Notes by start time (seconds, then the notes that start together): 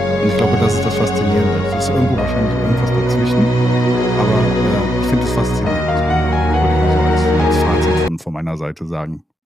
Already playing: F#1 F#2 A#2 C#3 G#3 C#4 G#4 A#4 C#5 F5
0.11 G#3
0.40 F#2 F#5
0.71 C#3
1.00 G#3
1.30 A#4
1.58 C#4
1.72 G#4 F5
1.88 G#3
2.17 B1 B2 F#3 B3 F#4 B4 D#5
2.47 F#2
2.62 A#4
2.77 F#3
3.06 B4
3.36 D#4
3.65 F#3
3.93 B1 G#4
4.23 F#2
4.50 F#3
4.79 F#4 B4
5.08 D#4
5.24 G#4
5.37 F#3
5.64 D#2 A#2 D#3 F#3 D#4 F#4 A#4 D#5
5.88 F5
5.95 A#2
6.09 F#5
6.24 F#3
6.32 G#5
6.53 F#4 B4 F#5
6.81 D#4
6.97 A#4
7.10 F#3
7.39 D#2 G#4 G#5
7.68 A#2
7.83 F#4
7.97 F#3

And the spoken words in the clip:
Und ich glaube, das ist das Faszinierende. Es ist irgendwo wahrscheinlich irgendwas dazwischen, aber äh, ich finde es faszinierend, das Buch. Würde ich mal so als, als Fazit von, von meiner Seite sagen